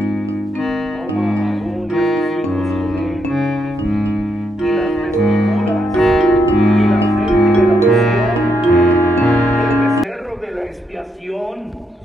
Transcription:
0, 0, Header, 1, 4, 480
1, 0, Start_track
1, 0, Tempo, 539084
1, 978, Time_signature, 5, 3, 24, 8
1, 8935, End_track
2, 0, Start_track
2, 0, Title_t, "Marimba"
2, 0, Program_c, 0, 12
2, 12, Note_on_c, 0, 63, 53
2, 181, Note_off_c, 0, 63, 0
2, 255, Note_on_c, 0, 63, 54
2, 424, Note_off_c, 0, 63, 0
2, 493, Note_on_c, 0, 60, 61
2, 830, Note_off_c, 0, 60, 0
2, 974, Note_on_c, 0, 63, 68
2, 1143, Note_off_c, 0, 63, 0
2, 1217, Note_on_c, 0, 63, 55
2, 1552, Note_off_c, 0, 63, 0
2, 1692, Note_on_c, 0, 65, 64
2, 1862, Note_off_c, 0, 65, 0
2, 1933, Note_on_c, 0, 63, 57
2, 2102, Note_off_c, 0, 63, 0
2, 2175, Note_on_c, 0, 61, 66
2, 2344, Note_off_c, 0, 61, 0
2, 2410, Note_on_c, 0, 63, 53
2, 2580, Note_off_c, 0, 63, 0
2, 2651, Note_on_c, 0, 63, 58
2, 2821, Note_off_c, 0, 63, 0
2, 2891, Note_on_c, 0, 61, 65
2, 3229, Note_off_c, 0, 61, 0
2, 3376, Note_on_c, 0, 63, 65
2, 3544, Note_off_c, 0, 63, 0
2, 3613, Note_on_c, 0, 63, 53
2, 3950, Note_off_c, 0, 63, 0
2, 4090, Note_on_c, 0, 65, 60
2, 4260, Note_off_c, 0, 65, 0
2, 4335, Note_on_c, 0, 63, 54
2, 4504, Note_off_c, 0, 63, 0
2, 4573, Note_on_c, 0, 70, 73
2, 4910, Note_off_c, 0, 70, 0
2, 5055, Note_on_c, 0, 63, 63
2, 5224, Note_off_c, 0, 63, 0
2, 5292, Note_on_c, 0, 66, 76
2, 5462, Note_off_c, 0, 66, 0
2, 5527, Note_on_c, 0, 65, 70
2, 5698, Note_off_c, 0, 65, 0
2, 5772, Note_on_c, 0, 63, 78
2, 6109, Note_off_c, 0, 63, 0
2, 6249, Note_on_c, 0, 63, 70
2, 6420, Note_off_c, 0, 63, 0
2, 6482, Note_on_c, 0, 65, 77
2, 6655, Note_off_c, 0, 65, 0
2, 6719, Note_on_c, 0, 66, 71
2, 6893, Note_off_c, 0, 66, 0
2, 6965, Note_on_c, 0, 70, 87
2, 7304, Note_off_c, 0, 70, 0
2, 7446, Note_on_c, 0, 63, 75
2, 7617, Note_off_c, 0, 63, 0
2, 7690, Note_on_c, 0, 65, 81
2, 7860, Note_off_c, 0, 65, 0
2, 7933, Note_on_c, 0, 63, 67
2, 8102, Note_off_c, 0, 63, 0
2, 8171, Note_on_c, 0, 61, 79
2, 8508, Note_off_c, 0, 61, 0
2, 8645, Note_on_c, 0, 61, 67
2, 8816, Note_off_c, 0, 61, 0
2, 8884, Note_on_c, 0, 63, 74
2, 8935, Note_off_c, 0, 63, 0
2, 8935, End_track
3, 0, Start_track
3, 0, Title_t, "Woodwind section"
3, 0, Program_c, 1, 71
3, 4571, Note_on_c, 1, 60, 75
3, 4575, Note_on_c, 1, 56, 74
3, 4577, Note_on_c, 1, 58, 68
3, 6950, Note_off_c, 1, 60, 0
3, 6970, Note_on_c, 1, 61, 85
3, 8935, Note_off_c, 1, 56, 0
3, 8935, Note_off_c, 1, 58, 0
3, 8935, Note_off_c, 1, 61, 0
3, 8935, End_track
4, 0, Start_track
4, 0, Title_t, "Cello"
4, 0, Program_c, 2, 42
4, 0, Note_on_c, 2, 44, 72
4, 320, Note_off_c, 2, 44, 0
4, 488, Note_on_c, 2, 51, 62
4, 854, Note_off_c, 2, 51, 0
4, 965, Note_on_c, 2, 44, 78
4, 1513, Note_off_c, 2, 44, 0
4, 1691, Note_on_c, 2, 51, 76
4, 2055, Note_off_c, 2, 51, 0
4, 2172, Note_on_c, 2, 42, 76
4, 2717, Note_off_c, 2, 42, 0
4, 2898, Note_on_c, 2, 49, 73
4, 3260, Note_off_c, 2, 49, 0
4, 3375, Note_on_c, 2, 44, 74
4, 3919, Note_off_c, 2, 44, 0
4, 4093, Note_on_c, 2, 51, 67
4, 4457, Note_off_c, 2, 51, 0
4, 4584, Note_on_c, 2, 44, 88
4, 5125, Note_off_c, 2, 44, 0
4, 5302, Note_on_c, 2, 51, 83
4, 5663, Note_off_c, 2, 51, 0
4, 5769, Note_on_c, 2, 44, 94
4, 6315, Note_off_c, 2, 44, 0
4, 6498, Note_on_c, 2, 44, 86
4, 6860, Note_off_c, 2, 44, 0
4, 6976, Note_on_c, 2, 46, 96
4, 7519, Note_off_c, 2, 46, 0
4, 7701, Note_on_c, 2, 41, 84
4, 8061, Note_off_c, 2, 41, 0
4, 8182, Note_on_c, 2, 46, 93
4, 8722, Note_off_c, 2, 46, 0
4, 8902, Note_on_c, 2, 46, 87
4, 8935, Note_off_c, 2, 46, 0
4, 8935, End_track
0, 0, End_of_file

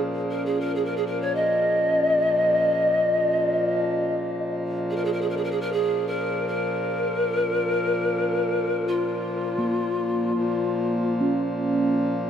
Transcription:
0, 0, Header, 1, 4, 480
1, 0, Start_track
1, 0, Key_signature, -5, "minor"
1, 0, Tempo, 500000
1, 11800, End_track
2, 0, Start_track
2, 0, Title_t, "Pan flute"
2, 0, Program_c, 0, 75
2, 295, Note_on_c, 0, 70, 63
2, 438, Note_on_c, 0, 68, 57
2, 452, Note_off_c, 0, 70, 0
2, 578, Note_on_c, 0, 70, 58
2, 592, Note_off_c, 0, 68, 0
2, 705, Note_off_c, 0, 70, 0
2, 722, Note_on_c, 0, 68, 59
2, 817, Note_on_c, 0, 70, 63
2, 831, Note_off_c, 0, 68, 0
2, 925, Note_on_c, 0, 68, 54
2, 939, Note_off_c, 0, 70, 0
2, 1024, Note_on_c, 0, 70, 58
2, 1038, Note_off_c, 0, 68, 0
2, 1168, Note_on_c, 0, 73, 59
2, 1182, Note_off_c, 0, 70, 0
2, 1297, Note_on_c, 0, 75, 70
2, 1312, Note_off_c, 0, 73, 0
2, 3979, Note_off_c, 0, 75, 0
2, 4708, Note_on_c, 0, 68, 59
2, 4759, Note_on_c, 0, 70, 57
2, 4773, Note_off_c, 0, 68, 0
2, 4846, Note_on_c, 0, 68, 60
2, 4860, Note_off_c, 0, 70, 0
2, 4922, Note_on_c, 0, 70, 61
2, 4937, Note_off_c, 0, 68, 0
2, 5004, Note_on_c, 0, 68, 58
2, 5018, Note_off_c, 0, 70, 0
2, 5083, Note_on_c, 0, 70, 61
2, 5097, Note_off_c, 0, 68, 0
2, 5154, Note_on_c, 0, 68, 60
2, 5168, Note_off_c, 0, 70, 0
2, 5223, Note_on_c, 0, 70, 59
2, 5238, Note_off_c, 0, 68, 0
2, 5291, Note_on_c, 0, 68, 64
2, 5305, Note_off_c, 0, 70, 0
2, 5386, Note_on_c, 0, 70, 63
2, 5400, Note_off_c, 0, 68, 0
2, 5493, Note_on_c, 0, 68, 73
2, 5507, Note_off_c, 0, 70, 0
2, 5828, Note_on_c, 0, 70, 75
2, 5843, Note_off_c, 0, 68, 0
2, 6212, Note_off_c, 0, 70, 0
2, 6218, Note_on_c, 0, 70, 81
2, 8522, Note_on_c, 0, 65, 63
2, 8536, Note_off_c, 0, 70, 0
2, 10953, Note_off_c, 0, 65, 0
2, 11800, End_track
3, 0, Start_track
3, 0, Title_t, "Singing bowl"
3, 0, Program_c, 1, 14
3, 0, Note_on_c, 1, 61, 50
3, 0, Note_on_c, 1, 65, 33
3, 0, Note_on_c, 1, 68, 34
3, 3672, Note_off_c, 1, 61, 0
3, 3698, Note_off_c, 1, 65, 0
3, 3720, Note_off_c, 1, 68, 0
3, 9201, Note_on_c, 1, 58, 42
3, 10759, Note_on_c, 1, 61, 54
3, 11800, Note_off_c, 1, 58, 0
3, 11800, Note_off_c, 1, 61, 0
3, 11800, End_track
4, 0, Start_track
4, 0, Title_t, "Harmonium"
4, 0, Program_c, 2, 20
4, 0, Note_on_c, 2, 46, 47
4, 0, Note_on_c, 2, 53, 51
4, 9905, Note_off_c, 2, 53, 0
4, 9912, Note_off_c, 2, 46, 0
4, 9919, Note_on_c, 2, 53, 54
4, 9927, Note_on_c, 2, 46, 55
4, 11800, Note_off_c, 2, 46, 0
4, 11800, Note_off_c, 2, 53, 0
4, 11800, End_track
0, 0, End_of_file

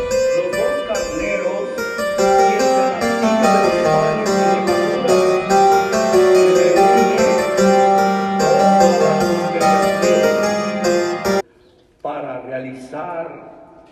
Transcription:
0, 0, Header, 1, 2, 480
1, 0, Start_track
1, 0, Tempo, 825309
1, 1037, Time_signature, 4, 2, 24, 8
1, 6637, End_track
2, 0, Start_track
2, 0, Title_t, "Harpsichord"
2, 0, Program_c, 0, 6
2, 64, Note_on_c, 0, 72, 65
2, 216, Note_off_c, 0, 72, 0
2, 307, Note_on_c, 0, 74, 60
2, 459, Note_off_c, 0, 74, 0
2, 552, Note_on_c, 0, 72, 67
2, 1022, Note_off_c, 0, 72, 0
2, 1036, Note_on_c, 0, 70, 52
2, 1153, Note_off_c, 0, 70, 0
2, 1154, Note_on_c, 0, 74, 51
2, 1270, Note_on_c, 0, 72, 51
2, 1272, Note_on_c, 0, 55, 63
2, 1273, Note_off_c, 0, 74, 0
2, 1389, Note_on_c, 0, 70, 51
2, 1391, Note_off_c, 0, 72, 0
2, 1424, Note_off_c, 0, 55, 0
2, 1509, Note_on_c, 0, 72, 59
2, 1511, Note_off_c, 0, 70, 0
2, 1511, Note_on_c, 0, 60, 72
2, 1662, Note_off_c, 0, 72, 0
2, 1663, Note_off_c, 0, 60, 0
2, 1753, Note_on_c, 0, 74, 50
2, 1754, Note_on_c, 0, 58, 67
2, 1874, Note_off_c, 0, 58, 0
2, 1876, Note_on_c, 0, 57, 65
2, 1905, Note_off_c, 0, 74, 0
2, 1994, Note_on_c, 0, 55, 65
2, 1995, Note_off_c, 0, 57, 0
2, 1998, Note_on_c, 0, 75, 59
2, 2114, Note_off_c, 0, 55, 0
2, 2114, Note_on_c, 0, 53, 65
2, 2234, Note_off_c, 0, 53, 0
2, 2237, Note_on_c, 0, 51, 69
2, 2387, Note_off_c, 0, 51, 0
2, 2464, Note_off_c, 0, 75, 0
2, 2477, Note_on_c, 0, 72, 58
2, 2480, Note_on_c, 0, 55, 76
2, 2627, Note_off_c, 0, 72, 0
2, 2629, Note_off_c, 0, 55, 0
2, 2718, Note_on_c, 0, 53, 69
2, 2718, Note_on_c, 0, 74, 62
2, 2868, Note_off_c, 0, 53, 0
2, 2868, Note_off_c, 0, 74, 0
2, 2955, Note_on_c, 0, 54, 76
2, 2960, Note_on_c, 0, 75, 62
2, 3106, Note_off_c, 0, 54, 0
2, 3109, Note_off_c, 0, 75, 0
2, 3198, Note_on_c, 0, 55, 73
2, 3201, Note_on_c, 0, 72, 58
2, 3317, Note_off_c, 0, 72, 0
2, 3326, Note_on_c, 0, 70, 61
2, 3348, Note_off_c, 0, 55, 0
2, 3440, Note_off_c, 0, 70, 0
2, 3447, Note_on_c, 0, 57, 79
2, 3448, Note_on_c, 0, 72, 66
2, 3560, Note_off_c, 0, 57, 0
2, 3561, Note_off_c, 0, 72, 0
2, 3565, Note_on_c, 0, 54, 74
2, 3568, Note_on_c, 0, 74, 62
2, 3681, Note_off_c, 0, 74, 0
2, 3691, Note_on_c, 0, 75, 62
2, 3802, Note_off_c, 0, 75, 0
2, 3811, Note_on_c, 0, 72, 57
2, 3911, Note_off_c, 0, 54, 0
2, 3921, Note_off_c, 0, 72, 0
2, 3933, Note_on_c, 0, 74, 66
2, 3935, Note_on_c, 0, 55, 75
2, 4042, Note_off_c, 0, 74, 0
2, 4054, Note_on_c, 0, 70, 58
2, 4079, Note_off_c, 0, 55, 0
2, 4163, Note_off_c, 0, 70, 0
2, 4176, Note_on_c, 0, 57, 73
2, 4176, Note_on_c, 0, 72, 63
2, 4283, Note_off_c, 0, 72, 0
2, 4293, Note_on_c, 0, 74, 64
2, 4319, Note_off_c, 0, 57, 0
2, 4402, Note_off_c, 0, 74, 0
2, 4406, Note_on_c, 0, 55, 81
2, 4407, Note_on_c, 0, 72, 65
2, 4553, Note_off_c, 0, 72, 0
2, 4641, Note_on_c, 0, 70, 62
2, 4788, Note_off_c, 0, 70, 0
2, 4866, Note_off_c, 0, 55, 0
2, 4883, Note_on_c, 0, 51, 62
2, 4885, Note_on_c, 0, 72, 58
2, 4995, Note_off_c, 0, 51, 0
2, 4998, Note_on_c, 0, 55, 63
2, 5030, Note_off_c, 0, 72, 0
2, 5113, Note_off_c, 0, 55, 0
2, 5119, Note_on_c, 0, 53, 61
2, 5121, Note_on_c, 0, 72, 79
2, 5233, Note_off_c, 0, 53, 0
2, 5237, Note_on_c, 0, 51, 58
2, 5267, Note_off_c, 0, 72, 0
2, 5352, Note_off_c, 0, 51, 0
2, 5354, Note_on_c, 0, 53, 69
2, 5354, Note_on_c, 0, 77, 78
2, 5502, Note_off_c, 0, 53, 0
2, 5502, Note_off_c, 0, 77, 0
2, 5588, Note_on_c, 0, 75, 72
2, 5592, Note_on_c, 0, 55, 64
2, 5706, Note_off_c, 0, 75, 0
2, 5713, Note_on_c, 0, 74, 75
2, 5741, Note_off_c, 0, 55, 0
2, 5828, Note_off_c, 0, 74, 0
2, 5830, Note_on_c, 0, 72, 75
2, 5833, Note_on_c, 0, 56, 69
2, 5946, Note_off_c, 0, 72, 0
2, 5952, Note_on_c, 0, 70, 67
2, 6067, Note_off_c, 0, 70, 0
2, 6067, Note_on_c, 0, 68, 76
2, 6216, Note_off_c, 0, 68, 0
2, 6295, Note_off_c, 0, 56, 0
2, 6305, Note_on_c, 0, 72, 74
2, 6308, Note_on_c, 0, 53, 69
2, 6455, Note_off_c, 0, 72, 0
2, 6457, Note_off_c, 0, 53, 0
2, 6542, Note_on_c, 0, 70, 76
2, 6543, Note_on_c, 0, 55, 69
2, 6637, Note_off_c, 0, 55, 0
2, 6637, Note_off_c, 0, 70, 0
2, 6637, End_track
0, 0, End_of_file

